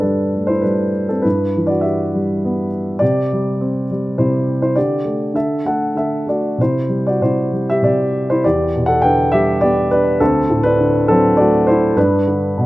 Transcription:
Already playing: G2 D3 D4 B4
0.00 G3 D4 A4
0.35 A3
0.47 E4 C5
0.62 G3 D4 B4
1.09 C4 A4
1.22 G2 E4 B4
1.57 E3
1.67 F#4 D5
1.81 G4 E5
2.15 G3
2.45 B3
2.99 C3 G4 D5
3.33 G3
3.61 C4
3.91 G3
4.18 C3 E4 C5
4.61 E4 C5
4.76 D3 G4 D5
5.05 A3
5.34 D3 A4 E5
5.65 A3 A4 F#5
5.95 D3 A4 E5
6.27 A3 F#4 D5
6.58 C3 E4 C5
6.89 G3
7.07 F#4 D5
7.22 C3 E4 C5
7.52 G3
7.70 G4 E5
7.82 C3 G4 D5
8.30 E4 C5
8.44 E2 G4 D5
8.75 B2
8.86 A4 F#5
9.02 D3 B4 G5
9.32 G3 G4 E5
9.61 B3 G4 D5
9.91 D4 B4
10.20 D2 C4 A4
10.50 A2
10.63 D4 B4
10.80 D3
11.08 F#3 C4 A4
11.37 A3 F#4 D5
11.67 E4 C5
11.96 G2 D4 B4
12.27 D3
12.58 B2

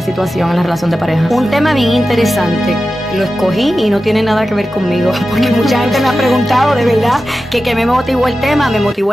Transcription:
Already playing: E1 E2 B3 C#4 G#4 B4 C#5 E5 G#5
0.63 G#1 G#2 B3 G#4 B4 D#5 G#5
1.05 B3 B4
3.92 G#1 G#2 B3 G#4 B4 D#5 G#5
4.74 D#5
7.20 E1 E2 B3 G#4 B4 E5 G#5

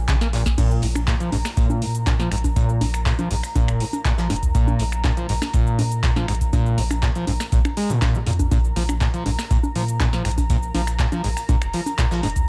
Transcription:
Already playing: A#1 F4 C#5 G#5
0.08 C#3, kick, snare, clap, closed hi-hat, cabasa
0.21 A#3, snare, closed hi-hat, cabasa
0.33 A#2, snare, closed hi-hat, open hi-hat
0.46 kick, snare, cabasa
0.58 A#1 A#2 A#5, kick, closed hi-hat, crash, high conga, cabasa
0.71 cabasa
0.82 A#1 G#2, snare, closed hi-hat, open hi-hat
0.96 finger snap, closed hi-hat, high conga, cabasa
1.07 A#2, kick, snare, clap, closed hi-hat, cabasa
1.20 F3, closed hi-hat, cabasa
1.32 A#1 G#2, closed hi-hat, open hi-hat, high conga
1.45 finger snap, snare, cabasa
1.57 A#2, kick, closed hi-hat, cabasa
1.70 high conga, cabasa
1.82 G#2 A#2, closed hi-hat, open hi-hat
1.95 closed hi-hat, cabasa
2.06 A#2, kick, snare, clap, closed hi-hat, high conga, cabasa
2.20 F3, snare, cabasa
2.32 A#1 G#2, finger snap, closed hi-hat, open hi-hat
2.38 closed hi-hat
2.44 kick, closed hi-hat, high conga, cabasa
2.56 A#2, kick, closed hi-hat, cabasa
2.69 cabasa
2.81 A#1 G#2, snare, closed hi-hat, open hi-hat, high conga
2.94 finger snap, closed hi-hat, cabasa
3.06 A#2, kick, snare, clap, closed hi-hat, cabasa
3.19 F3, closed hi-hat, high conga, cabasa
3.31 A#1 G#2, closed hi-hat, open hi-hat
3.43 finger snap, closed hi-hat, cabasa
3.56 A#2, kick, closed hi-hat, high conga, cabasa
3.68 F1, finger snap, cabasa
3.80 G#2, closed hi-hat, open hi-hat
3.93 closed hi-hat, high conga, cabasa
4.05 A#2, kick, snare, clap, closed hi-hat, cabasa
4.18 A#1 F3, snare, closed hi-hat, cabasa
4.30 F1 G#2, snare, closed hi-hat, open hi-hat, high conga
4.36 closed hi-hat
4.43 D#2, kick, closed hi-hat, cabasa
4.55 A#1 A#2, kick, closed hi-hat, cabasa
4.68 high conga, cabasa
4.79 A#1 G#2, snare, closed hi-hat, open hi-hat
4.92 finger snap, closed hi-hat, cabasa
5.04 A#2, kick, snare, clap, closed hi-hat, high conga, cabasa
5.17 F3, closed hi-hat, cabasa
5.29 A#1 G#2, closed hi-hat, open hi-hat
5.42 finger snap, snare, high conga, cabasa
5.53 A#2, kick, closed hi-hat, cabasa
5.67 cabasa
5.79 G#2 A#2, closed hi-hat, open hi-hat, high conga
5.92 closed hi-hat, cabasa
6.03 A#2, kick, snare, clap, closed hi-hat, cabasa
6.16 F3, snare, high conga, cabasa
6.28 A#1 G#2, finger snap, closed hi-hat, open hi-hat
6.35 closed hi-hat
6.41 kick, closed hi-hat, cabasa
6.53 A#2, kick, closed hi-hat, high conga, cabasa
6.66 cabasa
6.78 A#1 G#2, snare, closed hi-hat, open hi-hat
6.91 finger snap, closed hi-hat, high conga, cabasa
7.03 A#2, kick, snare, clap, closed hi-hat, cabasa
7.15 F3, closed hi-hat, cabasa
7.27 A#1 G#2, closed hi-hat, open hi-hat, high conga
7.40 finger snap, snare, closed hi-hat, cabasa
7.52 A#1 A#2, kick, closed hi-hat, cabasa
7.65 finger snap, high conga, cabasa
7.77 G#3, closed hi-hat, open hi-hat
7.90 A#2, closed hi-hat, cabasa
8.02 A#2, kick, snare, clap, closed hi-hat, high conga, cabasa
8.15 A#3, cabasa
8.27 F2 A#2, snare, closed hi-hat, open hi-hat
8.33 closed hi-hat
8.39 kick, closed hi-hat, high conga, cabasa
8.51 A#1 A#2 A#5, kick, closed hi-hat, high conga, cabasa
8.64 cabasa
8.76 A#1 F3, snare, closed hi-hat, open hi-hat
8.89 finger snap, high conga, cabasa
9.01 A#2, kick, snare, clap, closed hi-hat, cabasa
9.14 F3, closed hi-hat, cabasa
9.26 A#1 G#2, closed hi-hat, open hi-hat, high conga
9.39 finger snap, snare, cabasa
9.51 A#2, kick, closed hi-hat, cabasa
9.63 high conga, cabasa
9.75 A#2 F3, closed hi-hat, open hi-hat
9.88 closed hi-hat, cabasa
10.00 A#2, kick, snare, clap, closed hi-hat, high conga, cabasa
10.13 F3, snare, cabasa
10.25 A#1 G#2, finger snap, closed hi-hat, open hi-hat
10.31 closed hi-hat
10.38 kick, closed hi-hat, high conga, cabasa
10.50 A#2, kick, closed hi-hat, cabasa
10.63 cabasa
10.75 A#1 F3, snare, closed hi-hat, open hi-hat, high conga
10.87 finger snap, closed hi-hat, cabasa
10.99 A#2, kick, snare, clap, closed hi-hat, cabasa
11.12 F3, closed hi-hat, high conga, cabasa
11.24 A#1 G#2, closed hi-hat, open hi-hat
11.37 finger snap, closed hi-hat, cabasa
11.49 A#2, kick, closed hi-hat, high conga, cabasa
11.62 F1, finger snap, cabasa
11.73 F3, closed hi-hat, open hi-hat
11.86 closed hi-hat, high conga, cabasa
11.98 A#2, kick, snare, clap, closed hi-hat, cabasa
12.11 A#1 F3, snare, closed hi-hat, cabasa
12.23 F1 G#2, snare, closed hi-hat, open hi-hat, high conga
12.30 closed hi-hat
12.36 D#2, kick, closed hi-hat, cabasa

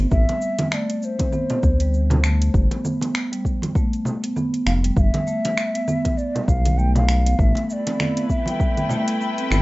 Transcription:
0.00 B3
0.11 A1 E5, kick, shaker
0.29 G3, closed hi-hat, muted conga
0.42 shaker
0.59 closed hi-hat, muted conga, low conga, shaker
0.70 A3 D5 E5, finger snap, shaker
0.90 closed hi-hat, shaker
1.00 D5, shaker
1.04 C5
1.19 C4, kick, closed hi-hat, high conga, shaker
1.32 B3, low conga, shaker
1.50 B3, closed hi-hat, low conga, shaker
1.63 D2, kick, shaker
1.80 G3, closed hi-hat, shaker
1.94 shaker
2.10 closed hi-hat, low conga, shaker
2.24 A3, finger snap, shaker
2.42 closed hi-hat, shaker
2.54 G1, kick, shaker
2.71 B3, closed hi-hat, muted conga
2.84 B3, low conga, shaker
3.01 B3, closed hi-hat, muted conga, shaker
3.15 finger snap, shaker
3.32 G3, closed hi-hat, shaker
3.45 kick, shaker
3.62 closed hi-hat, high conga, low conga, shaker
3.75 A3, kick, shaker
3.93 closed hi-hat, shaker
4.05 low conga, shaker
4.23 B3, closed hi-hat, shaker
4.36 B3, low conga, shaker
4.53 B3, closed hi-hat, shaker
4.66 F1 F5, finger snap, muted conga, shaker
4.84 G3, closed hi-hat, shaker
4.96 G1 F5, kick, shaker
5.01 E5
5.14 closed hi-hat, muted conga, low conga
5.27 A3, shaker
5.45 closed hi-hat, muted conga, shaker
5.58 finger snap, shaker
5.75 B3, closed hi-hat, shaker
5.88 B3, low conga, shaker
6.05 B3, kick, closed hi-hat, high conga, shaker
6.17 D5, shaker
6.35 G3, closed hi-hat, low conga, shaker
6.48 B1 F5, kick, shaker
6.65 closed hi-hat, low conga, shaker
6.78 A3 G5, shaker
6.95 F5, closed hi-hat, low conga, shaker
7.09 finger snap, shaker
7.26 B3, closed hi-hat, shaker
7.39 A1 A3 E5 B5, kick, shaker
7.55 closed hi-hat, muted conga
7.70 D5 E5, shaker
7.80 E4
7.87 C4, closed hi-hat, muted conga, shaker
8.00 B3, finger snap, low conga, shaker
8.16 B3 B4, closed hi-hat, shaker
8.30 E5, kick, shaker
8.39 G5
8.46 G3, closed hi-hat, high conga, shaker
8.60 kick, shaker
8.77 closed hi-hat, low conga, shaker
8.89 A3, low conga, shaker
9.08 closed hi-hat, shaker
9.21 shaker
9.38 C4, closed hi-hat, shaker
9.50 G1 B3, finger snap, muted conga, low conga, shaker

